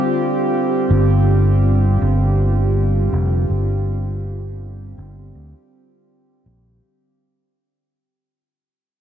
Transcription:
Already playing: D3 G3 C4 F4 G4
0.91 G1
2.02 G1
3.13 F1
3.50 G1
4.98 G1
5.35 D2
6.46 A#1

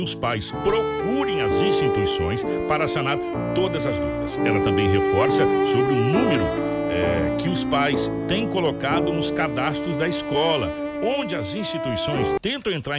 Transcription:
Already playing: A2 E3 A3 C#4
0.51 D2 A4
1.00 G4
1.50 F3 A3 D4
2.43 F3 A3 D4 F4
3.33 A#1 D4
4.35 D3 G3 D4 G4
5.28 D3 G3 D4
6.13 A1 E3 A3 C#4 E4
6.58 D4
7.02 A#1 G3 D4
7.46 C4
7.92 A1 E3 A3 C#4 E4
8.90 D2 F3 A3 D4
11.60 E4
12.15 D2 G4

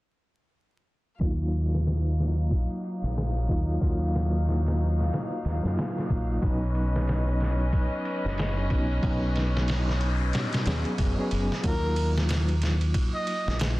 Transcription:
1.20 D#2 F#3 A#3 D#4 F4 F5, kick, ride
1.53 ride
1.74 snare
1.86 snare, ride
2.05 ride
2.18 snare, ride
2.38 ride
2.51 kick, ride
2.84 ride
3.03 A#1, snare
3.16 snare, ride
3.49 D#2 F#3 A#3 D#4 F4, kick, ride
3.80 D#2 F#3 A#3 D#4 F4, kick, ride
4.14 snare, ride
4.34 ride
4.47 snare, ride
4.66 snare, ride
4.80 ride
4.99 snare, ride
5.12 snare, ride
5.32 ride
5.45 D#2, snare, ride
5.63 F#2 F#3 A#3 D#4 F4, snare
5.77 snare, ride
5.98 snare
6.10 A#1, kick, ride
6.41 B1 F#3 B3 C#4 D#4 B4 D#5, kick, ride
6.75 ride
6.96 snare
7.07 snare, ride
7.27 ride
7.40 snare, ride
7.60 ride
7.73 kick, ride
8.05 ride
8.25 F#1, snare
8.38 snare, ride
8.70 B1 F#3 B3 C#4 D#4, kick, ride
9.02 B1 F#3 B3 C#4 D#4, kick, ride, noise sweep
9.36 snare, ride
9.57 snare
9.68 snare, ride
9.89 snare
10.01 ride
10.33 snare, ride
10.53 snare, ride
10.66 D#2 F#3 B3 C#4 G#4, snare, ride
10.85 ride
10.98 F#1, kick, ride
11.18 F#3 B3 C#4 G#4
11.31 F#1, ride
11.52 snare
11.63 D#2 F#3 A#3 D#4 F4 A#4, kick, ride
11.96 ride
12.18 snare
12.29 snare, ride
12.49 ride
12.62 snare, ride
12.81 ride
12.94 kick, ride
13.16 D#5
13.27 ride
13.47 A#1, snare
13.59 snare, ride

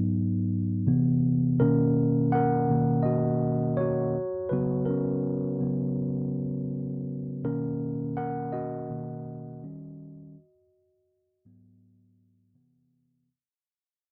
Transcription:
Already playing: G#2 F#3 B3 D#4
0.87 C3 E3 B3
1.60 B2 D#3 A#3 C#4 A#4
2.32 A#4 F#5
2.70 B2 D#3 A#3
3.03 F#4 D#5
3.77 F#4 C#5
4.49 C#3 F#3 B3 F#4 B4
4.86 C#4 A#4
5.60 C#3 F#3 B3
7.44 B2 D#3 A#3 C#4 A#4
8.17 A#4 F#5
8.52 F#4 D#5
8.89 B2 D#3 A#3
9.63 D#3 G3 C#4
11.45 G#2 F#3 B3
12.54 C3 E3 B3

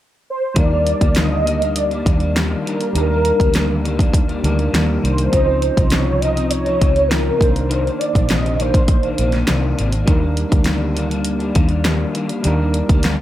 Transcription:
0.30 C5
0.54 D#2 D#3 G3 A#3 D4 D#4, kick, closed hi-hat
0.58 A#4 D5
0.70 G3 A#3 D4
0.87 closed hi-hat
1.01 D2 G3 A#3 D4, kick, closed hi-hat
1.15 D#3 G3 A#3 D4 D#5, snare, closed hi-hat
1.46 D#3 G3 A#3 D4, closed hi-hat
1.61 G3 A#3 D4, closed hi-hat
1.76 D5, closed hi-hat
1.91 G3 A#3 D4, closed hi-hat
2.05 D#2 D#3 G3 A#3 D4, kick, closed hi-hat
2.20 G3 A#3 D4, closed hi-hat
2.35 D#3 G3 A#3 D4, snare, closed hi-hat
2.65 D#3 G3 A#3 D4 A#4, closed hi-hat
2.80 G3 A#3 D4, closed hi-hat
2.93 D#2 D#3 G3 D4 D#4, closed hi-hat
2.97 A#3 D4 A#4
3.11 G3 A#3 D4
3.25 closed hi-hat
3.39 D2 G3 A#3 D4, kick, closed hi-hat
3.54 D#3 G3 A#3 D4, snare, closed hi-hat
3.84 D#3 G3 A#3 D4, closed hi-hat
3.99 G3 A#3 D4, kick, closed hi-hat
4.14 kick, closed hi-hat
4.28 G3 A#3 D4, closed hi-hat
4.43 D2 D#3 G3 A#3 D4 D#4 A#4, closed hi-hat
4.59 G3 A#3 D4, closed hi-hat
4.73 D#2 D#3 G3 A#3 D4, snare, closed hi-hat
5.02 C2 D#3 G3 A#3 D4 C5, closed hi-hat
5.18 closed hi-hat
5.31 C#2 C#3 F3 C4 C#4 D#4, kick, closed hi-hat
5.37 D#5
5.48 F3 C4 D#4
5.62 closed hi-hat
5.77 C2 F3 C4 D#4, kick, closed hi-hat
5.90 C#3 F3 C4 C#5, snare, closed hi-hat
5.95 D#4
6.20 C#3 F3 C4 D#5, closed hi-hat
6.25 D#4
6.36 F3 C4 D#4, closed hi-hat
6.50 C#5, closed hi-hat
6.65 F3 C4 D#4, closed hi-hat
6.79 C#2 C#3 F3 C4 D#4, kick, closed hi-hat
6.94 F3 C4 D#4, closed hi-hat
7.08 C#3 F3 C4 D#4 A#4, snare, closed hi-hat
7.38 C2 C3 D#3 A#3 D4 D#4, kick, closed hi-hat
7.43 D4 C5
7.56 closed hi-hat
7.69 C3 D#3 A#3 D4 C5, closed hi-hat
7.85 D#3 A#3 D4, closed hi-hat
7.99 D5, closed hi-hat
8.13 A#1 D#3 A#3 D4, kick, closed hi-hat
8.29 C3 D#3 A#3 D4 D#5, snare, closed hi-hat
8.46 closed hi-hat
8.59 C3 D#3 A#3 D4 C5, closed hi-hat
8.73 D#3 A#3 D4, kick, closed hi-hat
8.88 kick, closed hi-hat
9.03 D#3 A#3 D4, closed hi-hat
9.18 A#1 C3 D#3 A#3 D4, closed hi-hat
9.32 D#3 A#3 D4, snare, closed hi-hat
9.47 C2 C3 D#3 A#3 D4, snare, closed hi-hat
9.78 G#1 C3 D#3 A#3 D4, closed hi-hat
9.91 D#3 A#3 D4, closed hi-hat
10.06 D#2 D#3 G3 A#3 D4 D#4, kick, closed hi-hat
10.11 A#4
10.21 G3 A#3 D4
10.37 closed hi-hat
10.49 D2 G3 A#3 D4, kick, closed hi-hat
10.64 D#3 G3 A#3 D4, snare, closed hi-hat
10.94 D#3 G3 A#3 D4, closed hi-hat
11.09 G3 A#3 D4, closed hi-hat
11.25 closed hi-hat
11.39 G3 A#3 D4, closed hi-hat
11.54 D#2 D#3 G3 A#3 D4, kick, closed hi-hat
11.68 G3 A#3 D4, closed hi-hat
11.84 D#3 G3 A#3 D4, snare, closed hi-hat
12.14 D#3 G3 A#3 D4, closed hi-hat
12.29 G3 A#3 D4, closed hi-hat
12.43 D#2 D#3 G3 A#3 D4 D#4, closed hi-hat
12.47 A#4
12.59 G3 A#3 D4
12.74 closed hi-hat
12.89 D2 G3 A#3 D4, kick, closed hi-hat
13.03 D#3 G3 A#3 D4, snare, closed hi-hat

